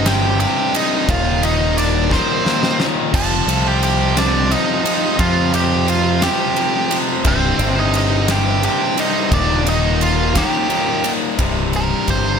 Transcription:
Already playing: fingered electric bass G1
0.06 distorted electric guitar C2 G2 C3, lead electric guitar G4 G5, snare, ride
0.39 distorted electric guitar C2 G2 C3, lead electric guitar G4 G5, ride
0.73 distorted electric guitar C2 G2 C3, lead electric guitar D#4 D#5, ride
1.08 fingered electric bass D#1, distorted electric guitar D#2 A#2 D#3, lead electric guitar F4 F5, kick, ride
1.43 distorted electric guitar D#2 A#2 D#3, lead electric guitar D#4 D#5, ride
1.78 lead electric guitar D4 D5, ride
2.11 distorted electric guitar D#2 A#2 D#3, lead electric guitar C4 C5, kick, snare
2.45 distorted electric guitar D#2 A#2 D#3, snare
2.63 snare
2.79 distorted electric guitar D#2 A#2 D#3, snare
3.14 fingered electric bass F1, distorted electric guitar F2 C3 F3, lead electric guitar A4 A5, kick, crash
3.47 fingered electric bass C2, distorted electric guitar F2 C3 F3, ride
3.67 lead electric guitar G4 G5
3.83 lead electric guitar G4 G5, ride
4.16 distorted electric guitar F2 C3 F3, lead electric guitar D4 D5, snare, ride
4.51 distorted electric guitar F2 C3 F3, lead electric guitar D#4 D#5, ride
4.85 distorted electric guitar F2 C3 F3, ride
5.19 distorted electric guitar F2 C3 F3, fingered electric bass F2, lead electric guitar F4 F5, kick, ride
5.53 distorted electric guitar F2 C3 F3, lead electric guitar G4 G5, ride
5.88 lead electric guitar F4 F5, ride
6.22 distorted electric guitar F2 C3 F3, lead electric guitar G4 G5, snare, ride
6.56 distorted electric guitar F2 C3 F3, ride
6.91 distorted electric guitar F2 C3 F3, ride
7.25 fingered electric bass C1, distorted electric guitar C2 G2 C3, lead electric guitar C4 C5, kick, ride
7.59 fingered electric bass G1, distorted electric guitar C2 G2 C3, ride
7.79 lead electric guitar D#4 D#5
7.94 lead electric guitar D#4 D#5, ride
8.28 distorted electric guitar C2 G2 C3, lead electric guitar G4 G5, snare, ride
8.63 distorted electric guitar C2 G2 C3, lead electric guitar G4 G5, ride
8.98 distorted electric guitar C2 G2 C3, lead electric guitar D#4 D#5, ride
9.31 fingered electric bass D#1, distorted electric guitar D#2 A#2 D#3, lead electric guitar D4 D5, kick, ride
9.66 distorted electric guitar D#2 A#2 D#3, lead electric guitar D#4 D#5, ride
10.01 lead electric guitar F4 F5, ride
10.34 distorted electric guitar D#2 A#2 D#3, lead electric guitar G4, kick, snare, ride
10.39 lead electric guitar G5
10.69 distorted electric guitar D#2 A#2 D#3, ride
11.04 distorted electric guitar D#2 A#2 D#3, ride
11.38 fingered electric bass C1, distorted electric guitar C2 G2 C3 G3 D#4, kick, ride
11.73 lead electric guitar A#4, ride
12.08 fingered electric bass G1, lead electric guitar C5, kick, ride

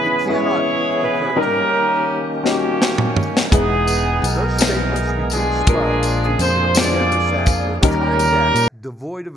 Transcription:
Already playing: grand piano C#3 G#3 C#4 E4 B4, tonewheel organ E3 B3 C#4 G#4, horn section E4 G#4 B4
0.28 grand piano G#3 C#4 E4 B4, horn section E4
0.32 horn section G#4 C#5
1.04 horn section B4
1.35 tonewheel organ D#3 A#3 C#4 G4, grand piano D#3 G3 C#4 D#4 A#4, horn section G4
1.39 horn section C#4 A#4
2.43 grand piano G3 C#4 D#4 F#4, horn section A#3 C#4 G4, snare
2.51 grand piano G4
2.82 snare
2.98 mid tom
3.17 floor tom
3.37 snare
3.49 fingered electric bass E1, grand piano E3 G#3 D#4 G#4 B4, tonewheel organ G#3 B3 G#4, horn section B3 D#4 G#4, kick, closed hi-hat
3.88 closed hi-hat, tambourine
4.22 fingered electric bass B1, horn section D#4 A#4, closed hi-hat, tambourine
4.58 grand piano E3 G#3 D#4 A#4, snare, closed hi-hat, tambourine
4.96 closed hi-hat
5.30 horn section D4 F4 G#4, closed hi-hat, tambourine
5.66 fingered electric bass A#1, grand piano A#2 G#3 D4 F4 A#4, tonewheel organ F3 A#3 D4 G#4, kick, closed hi-hat
6.03 closed hi-hat, tambourine
6.24 horn section G#4
6.39 fingered electric bass F2, horn section C5, closed hi-hat, tambourine
6.74 grand piano G#3 D4 F4 B4, horn section F4, snare, closed hi-hat, tambourine
6.78 horn section G#4 D5
6.83 grand piano C5
7.12 closed hi-hat
7.46 kick, closed hi-hat, tambourine
7.81 fingered electric bass D#2, tonewheel organ D#3 G3 C#4 F#4, grand piano D#3 G3 C#4 D#4 A#4, kick, closed hi-hat
7.87 horn section C#4 G4 A#4, tonewheel organ G4
8.19 closed hi-hat, tambourine
8.54 fingered electric bass A#2, closed hi-hat, tambourine

